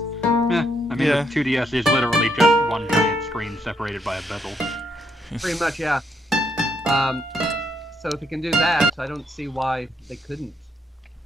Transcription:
Already playing: A2 E3 A3 A4
0.23 A#3
1.86 D5
2.13 D5
2.40 A#4
2.89 A4 A#4
2.96 A4
4.60 F5
6.32 A5
6.58 A5
6.86 F5
7.35 F5
7.40 E5
8.53 F5
8.80 F5

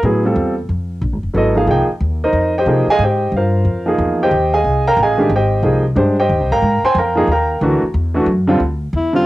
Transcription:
0.03 A2 F#3 B3 E4 G#4
0.25 G3 C4 F4 A4
0.36 E2
0.69 F2
1.02 A#1
1.12 G#1
1.23 F1
1.34 G#1 F#3 B3 E4 A4 D#5
1.55 F3 A#3 D#4 G#4 F5
1.67 C2 F3 A#3 D#4 G#4 G5
1.89 muted upright bass stroke
2.01 D#2
2.24 D#4 A#4 C5 D#5
2.33 F2
2.58 G4 C5 D#5 G5
2.66 C3 F3 A#3 D#4 G#4
2.87 G#4 D#5 F5 G#5, muted upright bass stroke
2.99 G#2
3.04 G4 C5 D#5 G5
3.32 G2
3.37 F4 A#4 C5 F5
3.65 F2
3.86 F3 A#3 D#4 G#4
3.98 E2
4.23 G4 C5 D#5 G5
4.31 D#2
4.54 G#4 D#5 F5 G#5
4.64 C2
4.87 A#4 F5 G5 A#5
4.97 A1
5.03 G#4 D#5 F5 G#5
5.17 D#3 G#3 D4 G4
5.29 G#1
5.35 G4 C5 D#5 G5
5.63 C2 F3 A#3 D#4 G#4
5.95 G2 G#3 D4 G4 C5
6.20 G4 C5 D#5 G5
6.29 D#2
6.40 C2
6.51 G#1 A#4 F5 G5 A#5
6.62 G#2
6.83 C5 G5 G#5 C6, muted upright bass stroke
6.95 F2 A#5
6.99 A#4 F5 G5
7.15 F3 A#3 D#4 G#4
7.27 D#2
7.32 A#4 F5 G5 A#5
7.61 D2 E3 A3 D4 F#4
7.82 muted upright bass stroke
7.94 E2
8.14 E3 A3 D4 F#4
8.26 F#2
8.47 D3 G3 C4 F4
8.60 D2
8.93 E2 E4
9.13 D3 G3 C4 F4

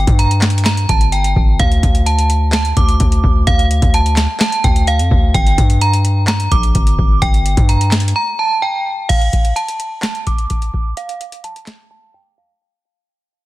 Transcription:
Already playing: G5
0.07 G2, kick, closed hi-hat
0.19 A#5, closed hi-hat
0.31 closed hi-hat
0.42 snare, clap, closed hi-hat, open hi-hat
0.50 closed hi-hat
0.58 closed hi-hat
0.65 A#5, snare, clap, closed hi-hat
0.77 closed hi-hat
0.89 G1 A5, kick, closed hi-hat
1.01 closed hi-hat
1.12 G5, closed hi-hat
1.24 closed hi-hat
1.36 G1, kick
1.59 D2 F5, kick, closed hi-hat
1.72 closed hi-hat
1.83 D2, kick, closed hi-hat
1.95 closed hi-hat
2.06 A5, closed hi-hat
2.19 closed hi-hat
2.30 closed hi-hat
2.53 A5, snare, clap, closed hi-hat
2.65 closed hi-hat
2.77 D2 D6, kick, closed hi-hat
2.89 closed hi-hat
3.00 D2, kick, closed hi-hat
3.12 closed hi-hat
3.24 D2, kick
3.47 D2 F5, kick, closed hi-hat
3.59 closed hi-hat
3.71 closed hi-hat
3.82 D2, kick, closed hi-hat
3.94 A5, closed hi-hat
4.06 closed hi-hat
4.17 snare, clap, closed hi-hat
4.40 A5, snare, clap, closed hi-hat
4.52 closed hi-hat
4.64 D2 G5, kick, closed hi-hat
4.76 closed hi-hat
4.87 F5, closed hi-hat
4.99 F2, closed hi-hat
5.11 D2, kick
5.34 G1 G5, kick, closed hi-hat
5.47 closed hi-hat
5.58 G2, kick, closed hi-hat
5.70 closed hi-hat
5.81 A#5, closed hi-hat
5.93 closed hi-hat
6.05 closed hi-hat
6.28 A#5, snare, clap, closed hi-hat
6.40 closed hi-hat
6.52 A#1 D6, kick, closed hi-hat
6.63 closed hi-hat
6.75 G1, kick, closed hi-hat
6.87 closed hi-hat
6.99 G1, kick
7.22 G1 G5, kick, closed hi-hat
7.34 closed hi-hat
7.46 closed hi-hat
7.57 G2, kick, closed hi-hat
7.69 A#5, closed hi-hat
7.81 closed hi-hat
7.92 snare, clap, closed hi-hat, open hi-hat
8.00 closed hi-hat
8.08 closed hi-hat
8.16 A#5
8.39 A5
8.62 G5
9.09 F5, kick, closed hi-hat, crash
9.22 closed hi-hat
9.33 kick, closed hi-hat
9.45 closed hi-hat
9.56 A5, closed hi-hat
9.68 closed hi-hat
9.80 closed hi-hat
10.03 A5, snare, clap, closed hi-hat
10.15 closed hi-hat
10.27 D6, kick, closed hi-hat
10.38 closed hi-hat
10.50 kick, closed hi-hat
10.62 closed hi-hat
10.74 kick
10.97 F5, closed hi-hat
11.09 closed hi-hat
11.21 closed hi-hat
11.32 closed hi-hat
11.44 A5, closed hi-hat
11.56 closed hi-hat
11.67 snare, clap, closed hi-hat
11.91 A5
12.14 G5
12.38 F5

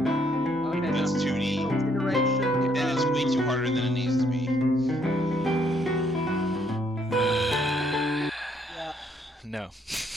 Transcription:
0.05 D3 A3 C4 E4
0.33 C4
0.46 E3
0.73 F3
0.87 G2 D3 B3 D4
1.15 B3
1.29 G2
1.57 E4
1.70 C3 G3 D4 E4
2.00 D4
2.12 C3 C5
2.42 B4
2.54 C3
2.83 E4
2.97 D3 B4
3.23 C3
3.38 B2 F#4
3.66 C4
3.78 B2
4.06 C4
4.19 B2
4.47 C4
4.61 C3
4.89 D#3
5.02 E2 G3 B3 D4 E4
5.31 B3
5.45 E2 G4
5.86 E2 F#4
6.15 E4
6.27 F#2 F#4
6.55 G2
6.69 A2
6.97 E4
7.11 A2 B4
7.51 D3 D4 F#4 A4
7.81 F#4
7.93 D3 A4
8.21 F#4

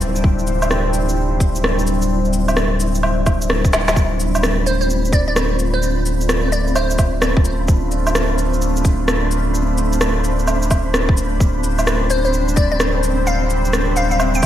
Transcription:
Already playing: D1 G3 C4 D4 E4 C5 E5
0.01 cabasa
0.16 shaker
0.24 kick
0.39 shaker
0.47 cabasa
0.62 low woodblock, shaker
0.71 cross-stick, shaker
0.94 cabasa
1.09 shaker
1.40 kick, cabasa
1.56 shaker
1.64 cross-stick
1.79 shaker
1.87 cabasa
2.02 shaker
2.25 shaker
2.33 cabasa
2.48 low woodblock, shaker
2.57 cross-stick, shaker
2.80 cabasa
2.95 shaker
3.03 low woodblock
3.26 kick, cabasa, low woodblock
3.42 shaker
3.50 cross-stick
3.65 kick, shaker
3.73 snare, cabasa
3.88 snare, shaker
3.95 D1 A3 C4 D4 F4 C5 B5, kick, shaker
4.20 cabasa
4.35 low woodblock, shaker
4.43 cross-stick, shaker
4.66 C5, cabasa, shaker
4.81 C5, shaker
4.90 shaker
5.05 shaker
5.13 D5, kick, cabasa
5.28 D5
5.36 cross-stick, shaker
5.59 cabasa
5.74 C5
5.83 shaker
6.06 cabasa
6.21 shaker
6.29 cross-stick, shaker
6.52 D5, cabasa, shaker
6.67 shaker
6.75 C5, low woodblock, shaker
6.90 shaker
6.99 kick, cabasa, low woodblock
7.22 cross-stick, shaker
7.37 kick
7.45 cabasa
7.68 kick, shaker
7.92 cabasa
8.07 low woodblock, shaker
8.15 cross-stick, shaker
8.38 cabasa, shaker
8.54 shaker
8.62 shaker
8.77 shaker
8.85 kick, cabasa
9.08 cross-stick, shaker
9.31 cabasa
9.55 shaker
9.78 cabasa
9.93 shaker
10.01 cross-stick, shaker
10.24 cabasa, shaker
10.39 shaker
10.47 low woodblock, shaker
10.62 shaker
10.71 kick, cabasa, low woodblock
10.94 cross-stick, shaker
11.09 kick
11.17 cabasa
11.40 D1 G3 C4, kick, shaker
11.64 cabasa
11.79 low woodblock, shaker
11.87 cross-stick, shaker
12.10 C5, cabasa, shaker
12.25 C5, shaker
12.33 shaker
12.48 shaker
12.56 D5, kick, cabasa
12.72 D5
12.80 cross-stick, shaker
13.03 cabasa
13.27 F5, shaker
13.50 cabasa
13.65 shaker
13.73 cross-stick, shaker
13.96 F5, cabasa, shaker
14.11 F5, shaker
14.20 low woodblock, shaker
14.34 G5, shaker
14.43 kick, cabasa, low woodblock

